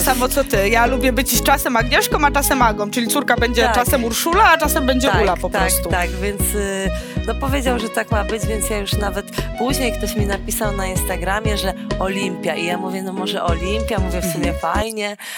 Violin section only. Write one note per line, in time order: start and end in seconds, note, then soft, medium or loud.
0.53 0.67 C#5 medium
0.85 0.98 B4 loud
1.34 1.45 C#5 medium
1.80 1.93 D#5 medium
1.97 2.08 B4 medium
2.43 2.56 G#4 medium
3.38 3.62 B4 medium
3.87 3.98 C#5 medium
4.33 4.46 D#5 medium
4.50 4.61 E5 medium
4.64 5.10 D#5 medium
5.59 5.72 C#5 medium
5.90 6.04 B4 loud
6.40 6.50 C#5 medium
6.85 6.99 D#5 medium
7.03 7.13 B4 medium
7.17 7.30 D#5 medium
7.66 7.77 B4 medium
7.80 7.93 C#5 medium
8.11 8.25 D#5 medium
8.43 8.67 C#5 loud
8.92 9.03 D#5 medium
9.38 9.51 E5 medium
9.56 9.66 F#5 medium
9.69 10.16 D#5 loud
10.64 10.78 C#5 medium
10.95 11.09 B4 loud
11.45 11.55 C#5 medium
11.90 12.04 D#5 medium
12.08 12.19 B4 medium
12.54 12.67 G#4 medium
13.48 13.72 C#5 medium
13.98 14.22 E5 medium
14.43 14.67 C#5 medium
14.75 14.82 C#5 loud